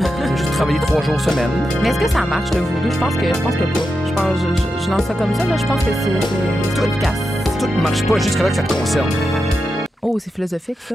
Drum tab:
HH |xxxxxx|xxxxxx|xxxxxx|xxxxxx|
SD |---o--|---o--|---o--|---o--|
BD |o-o--o|o----o|o-o--o|o----o|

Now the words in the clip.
Et puis juste travailler trois jours semaine. Mais est-ce que ça marche, le vaudou? Je pense que je pense que pas. Je pense je, je- je lance ça comme ça, là. Je pense que c'est c'est- pas efficace. Tout marche pas jusqu'à là que ça te concerne. Oh, c'est philosophique, ça.